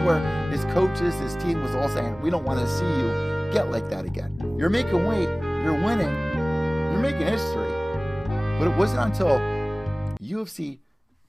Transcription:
Already playing: D#2 D#3 A#3 C#4 D#4 G4 A#4 G5
0.23 G1 G#4
0.53 G#1 G#2 G#3 C4 D#4 G4
0.59 F#4
0.65 G5
1.53 C4 D#4 G#4
2.15 F1
2.47 G1 G2 A#3 C#4 D#4 A#4
2.52 G4
4.07 G1
4.38 F1 A#3 D4 F4
4.43 G#4
4.75 D4 A#4
5.40 D4 G#4
6.01 D2 C5
6.31 D#2 D#3 A#3 C#4 D#4
6.35 C#4 G4 A#4 G5
7.01 C#5
7.31 C#4 G4 A#4
7.94 G1 G#4
8.24 G#1 G#2 G#3 C4 D#4
8.28 C4 D#4 G4 G5
9.25 C4 D#4 G#4
9.86 G1

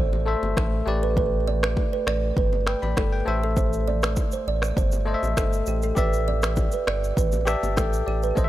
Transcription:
Already playing: A1 A3 A4 C5 E5
0.13 low bongo
0.25 A3 A4 C5 E5
0.42 G1, low bongo
0.57 A1 A4, finger snap, kick, cross-stick, high bongo
0.86 A1 A3 G4 B4 D5
1.03 B4
1.17 B4, kick, low conga
1.47 D5, low bongo, low conga
1.63 finger snap, cross-stick
1.77 kick, high bongo
1.93 B4
2.07 A1 D5, finger snap, cross-stick
2.37 G1 B4, kick, low conga
2.53 low bongo
2.67 B4 G5, finger snap, cross-stick
2.82 A1 D5 B5, low bongo
2.97 G1 A4, finger snap, kick, cross-stick, high bongo
3.12 B4 G5
3.25 A1 A3 G4 A4 C5 E5
3.43 A4
3.57 C5, kick, low conga, shaker
3.73 shaker
3.88 D5, low bongo, low conga
4.02 finger snap, cross-stick, shaker
4.16 kick, high bongo, shaker
4.32 C5, shaker
4.47 A1 D5
4.62 finger snap, cross-stick, shaker
4.77 G1 C5, kick, low conga, shaker
4.92 low bongo, shaker
5.05 A3 A4 C5 D#5
5.14 E5
5.22 A1, low bongo, shaker
5.37 G1 A4, finger snap, kick, cross-stick, high bongo, shaker
5.53 shaker
5.66 A1 G4, shaker
5.82 A4, shaker
5.95 A1 G4 B4 D5 E5, kick, low conga, shaker
6.13 shaker
6.28 D5, low bongo, low conga
6.42 finger snap, cross-stick, shaker
6.56 kick, high bongo, low bongo, shaker
6.72 B4, shaker
6.87 G1 D5, finger snap, cross-stick
7.04 shaker
7.17 A1 B4, kick, low conga, shaker
7.32 low bongo, shaker
7.45 G4 D5 E5 A5, finger snap, cross-stick, shaker
7.63 G1, low bongo, shaker
7.77 A1 A4 G5, finger snap, kick, cross-stick, high bongo, shaker
7.93 shaker
8.07 A1 G4 D5
8.23 B4, shaker
8.35 A1 A3 A4 C5 D#5, kick, low conga, shaker
8.44 E5

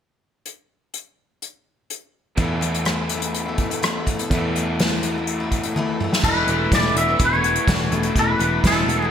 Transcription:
0.46 closed hi-hat
0.94 closed hi-hat
1.42 closed hi-hat
1.90 closed hi-hat
2.36 E2 B2 E3 A3 B3 E4, kick, closed hi-hat
2.61 E3 A3 B3 E4, closed hi-hat
2.74 closed hi-hat
2.85 E3 A3 B3 E4, cross-stick, closed hi-hat
3.09 E3 A3 B3, closed hi-hat
3.14 E4
3.22 A3 B3 E4, closed hi-hat
3.34 closed hi-hat
3.46 A3 B3 E4
3.58 kick, closed hi-hat
3.70 A3 B3 E4, closed hi-hat
3.82 E3 A3 B3 E4, cross-stick, closed hi-hat
4.06 E3 A3 B3 E4, kick, closed hi-hat
4.18 A3 B3 E4, closed hi-hat
4.30 E2 B2 E3 A3, kick, closed hi-hat
4.35 B3 E4
4.55 E3 A3 B3 E4, closed hi-hat
4.79 E3 A3 B3 E4, snare, closed hi-hat
5.03 E3 A3 B3 E4, closed hi-hat
5.16 A3 B3 E4
5.27 closed hi-hat
5.40 A3 B3 E4
5.52 kick, closed hi-hat
5.63 A3 B3 E4, closed hi-hat
5.76 E3 A3 B3 E4, high tom
6.00 E3 A3 B3 E4, mid tom
6.13 A3 B3 E4, snare
6.24 E1 E2 B2 E3 A3 B3 E4 B4, kick, crash
6.47 E1 E3 A3 B3 E4, closed hi-hat
6.71 E1 E2 B2 E3 A3 B3 E4 D5, kick, snare, closed hi-hat
6.95 E1 E3 A3 E5, closed hi-hat
6.99 B3 E4
7.08 E3 A3 B3 E4
7.19 E1 E3 A3 B3 E4, kick, closed hi-hat
7.25 C#5
7.33 E3 A3 B3 E4
7.41 B3, closed hi-hat
7.56 closed hi-hat
7.67 E1 E2 B2 E3 A3 B3 E4, kick, snare, closed hi-hat
7.91 E1 E3 A3 B3 E4, closed hi-hat
8.03 B3 E4, closed hi-hat
8.08 E3 A3
8.15 E1 E2 B2 E3 A3 B3 E4 B4, kick, closed hi-hat
8.39 E1 E3 A3 B3 E4, closed hi-hat
8.64 E1 E2 B2 E3 A3 B3 E4 A4, kick, snare, closed hi-hat
8.87 E1 E3 A3 B3 E4, closed hi-hat
8.99 B3 E4 G#4
9.04 E3 A3

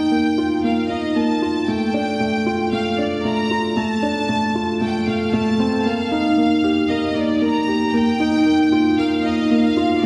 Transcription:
Already playing: A#3 D#4 G5
0.12 A#3
0.38 F4
0.64 A#3 F5
0.90 D#4 D#5
1.16 A#3 A5
1.42 F4
1.68 A3 G5
1.94 D4
2.20 A3
2.47 F4
2.72 A3 F5
2.99 D4 D5
3.25 A3 A#5
3.51 F4
3.77 A3 A5
4.03 D4
4.29 A3
4.55 F4
4.81 A3 G5
5.07 A3 F5
5.33 A3 A5
5.60 C4
5.85 A#3 F5
6.12 D#4
6.38 A#3
6.64 G4
6.90 A#3 D#5
7.16 D#4 D5
7.42 A#3 A#5
7.68 G4
7.94 A#3 G5
8.20 D#4
8.46 A#3
8.72 F4
8.99 A#3 F5
9.25 D#4 D#5
9.51 A#3 F5
9.77 F4

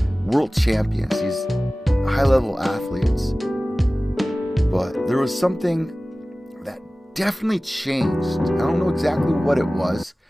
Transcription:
Already playing: F#1 G3 A3 D4 F#4 A4 F#5
0.32 closed hi-hat
0.57 kick
0.72 A1, closed hi-hat
1.10 F#4 D5, snare, closed hi-hat
1.49 B1, closed hi-hat
1.87 G1 D4 B4, kick, closed hi-hat
2.25 kick, closed hi-hat
2.63 D4 B4, snare, closed hi-hat
2.90 F#1
3.02 F#1 A3 B3 F#4, kick, closed hi-hat
3.40 B3 G4, closed hi-hat
3.79 G1, kick, closed hi-hat
4.17 D4 A4, snare, closed hi-hat
4.57 A1, kick, closed hi-hat
4.94 A3 B3 D4 F#4 B4
8.01 E2 G3 B3 D4 F#4
8.40 E2 G3 B3 D4 F#4
8.49 G4
9.17 E2 F#3 B3 D4 F#4
9.24 G3

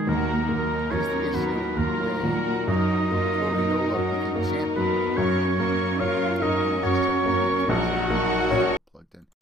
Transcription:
Already playing: D#3 D#4 B4
0.06 D#2 D#3 F#3 A#3 F#4 A#4 A#5
0.49 D#2 F#3 A#3 D#4 A#4 A#5
0.91 D#2 F#3 C#4 A#4 C#5 A#5
1.33 D#2 F#3 B3 F#4 A#4 B4 A#5
1.76 D#2 F#3 A#3 F4 A#4 A#5
2.22 D#2 A#2 F#3 F#4 A#4 A#5
2.67 F#2 F#3 D#4 A#4 D#5 A#5
3.11 F#2 F#3 A#3 F4 A#4 A#5
3.54 F#2 F#3 D#4 A#4 A#5
3.94 F#2 F#3 C#4 F#4 A#4 A#5
4.36 F#2 F#3 A#3 D#4 A#4 A#5
4.76 F#2 F#3 B3 A#4 B4 A#5
5.16 F#2 F#3 C#4 A#4 C#5 C#6
5.57 F#2 F#3 A#3 A#4 C#6
5.99 F#2 F#3 C#4 F4 A#4 C#5 F5 C#6
6.40 F#2 F#3 D#4 A#4 D#5 C#6
6.82 F#2 F#3 C#4 F#4 A#4 C#5 C#6
7.24 F#2 F#3 A#3 A#4 C#6
7.69 A#1 F#3 D#4 F#4 A#4 F#5 C#6
8.10 A#1 F#3 A#3 A#4 C#6
8.50 A#1 F#3 C#4 A#4 C#5 C#6

